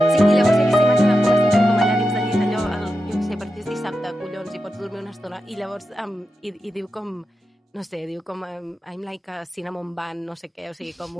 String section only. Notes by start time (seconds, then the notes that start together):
Already playing: G#4 D#5 F#5
1.51 D4 A#4
3.66 C#4 F#4 D#5